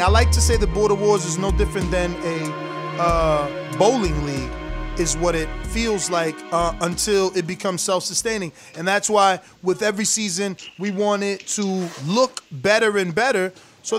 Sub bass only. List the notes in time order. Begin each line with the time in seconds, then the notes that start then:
0.07 D#2
0.53 D#1
1.49 A#1
3.09 D#1
4.05 A#1
4.68 D#1
5.64 G#1
6.60 D#1
8.19 G#1
9.15 D#1
9.79 G#1
10.11 D#1